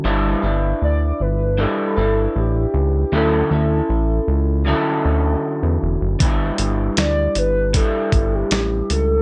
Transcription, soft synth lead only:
\new Staff \with { instrumentName = "Soft synth lead" } { \time 4/4 \key g \lydian \tempo 4 = 78 r4 d''8 b'8 a'4 g'4 | a'4. r2 r8 | r4 d''8 b'8 a'8. g'8. a'8 | }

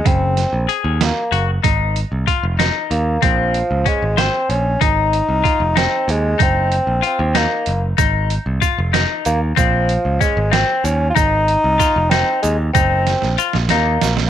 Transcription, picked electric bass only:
\new Staff \with { instrumentName = "Picked electric bass" } { \clef bass \time 5/8 \key aes \mixolydian \tempo 4 = 94 ges,,8. bes,,16 r16 ees,8 r16 ges,,8 | aes,,8. c,16 r16 f,,8 r16 ees,8 | bes,,8. des,16 r16 aes,,8 r16 bes,,8 | aes,,8. c,16 r16 f,,8 r16 ees,8 |
ges,,8. bes,,16 r16 ees,8 r16 ges,,8 | aes,,8. c,16 r16 f,,8 r16 ees,8 | bes,,8. des,16 r16 aes,,8 r16 ees,8 | aes,,8. c,16 r16 f,,8 r16 ees,8 |
ges,,8. bes,,16 r16 bes,,16 ees,8 bes,,8 | }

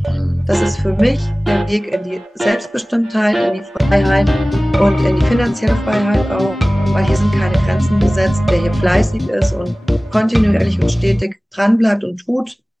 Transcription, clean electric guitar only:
\new Staff \with { instrumentName = "Clean electric guitar" } { \time 4/4 \key c \minor \tempo 4 = 64 r8 <f' aes' c''>8 r8 <f' aes' c''>8 r8 <f' bes' d''>8 r8 <f' bes' d''>8 | r8 <ees' g' c''>8 r2. | r1 | }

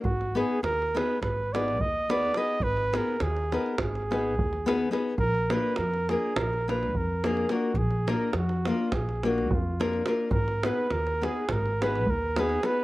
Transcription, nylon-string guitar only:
\new Staff \with { instrumentName = "Nylon-string guitar" } { \time 9/8 \tempo 4. = 70 r8 <ces' ees' aes' ces''>8 r8 <ces' ees' aes' ces''>8 r8 <ces' ees' aes' ces''>8 r8 <ces' ees' aes' ces''>8 <ces' ees' aes' ces''>8 | r8 <ces' ees' aes' ces''>8 r8 <ces' ees' aes' ces''>8 r8 <ces' ees' aes' ces''>8 r8 <ces' ees' aes' ces''>8 <ces' ees' aes' ces''>8 | r8 <bes d' f' bes'>8 r8 <bes d' f' bes'>8 r8 <bes d' f' bes'>8 r8 <bes d' f' bes'>8 <bes d' f' bes'>8 | r8 <bes d' f' bes'>8 r8 <bes d' f' bes'>8 r8 <bes d' f' bes'>8 r8 <bes d' f' bes'>8 <bes d' f' bes'>8 |
r8 <ces' ees' aes' ces''>8 r8 <ces' ees' aes' ces''>8 r8 <ces' ees' aes' ces''>8 r8 <ces' ees' aes' ces''>8 <ces' ees' aes' ces''>8 | }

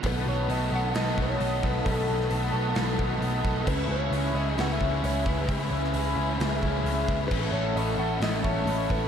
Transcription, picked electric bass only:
\new Staff \with { instrumentName = "Picked electric bass" } { \clef bass \time 4/4 \key b \mixolydian \tempo 4 = 132 b,,8 b,,8 b,,8 b,,8 b,,8 b,,8 b,,8 b,,8 | b,,8 b,,8 b,,8 b,,8 b,,8 b,,8 b,,8 b,,8 | cis,8 cis,8 cis,8 cis,8 cis,8 cis,8 cis,8 cis,8 | cis,8 cis,8 cis,8 cis,8 cis,8 cis,8 cis,8 cis,8 |
a,,8 a,,8 a,,8 a,,8 a,,8 a,,8 a,,8 a,,8 | }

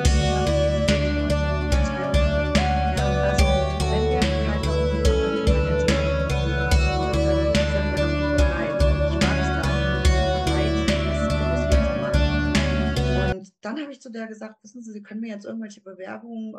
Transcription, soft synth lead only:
\new Staff \with { instrumentName = "Soft synth lead" } { \time 4/4 \key d \major \tempo 4 = 72 d''4. d''8 d''4 fis''8 d''8 | cis''8 a'8 cis''8 b'8 a'8 b'8 cis''8. r16 | d''4. d''8 d''4 fis''8 d''8 | cis''8 d''8 e''4 d''4 r4 | }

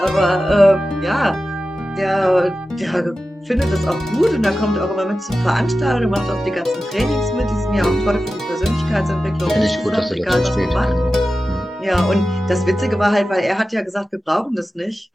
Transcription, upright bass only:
\new Staff \with { instrumentName = "Upright bass" } { \clef bass \time 4/4 \key ees \major \tempo 4 = 72 ees,8 ees,4. bes,,2 | \key ees \minor ees,8 ees,4. bes,,2 | aes,,8 aes,,4. ees,2 | b,,8 b,,4. fis,2 | }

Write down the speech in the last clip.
Aber ähm, ja, der, der findet das auch gut und er kommt auch immer mit zur Veranstaltung, macht auch die ganzen Trainings mit. Die sind ja auch Mhm. toll für die Persönlichkeitsentwicklung Finde ich gut, dass er dazu steht, genau. Mhm. Ja, und das Witzige war halt, weil er hat ja gesagt, wir brauchen das nicht.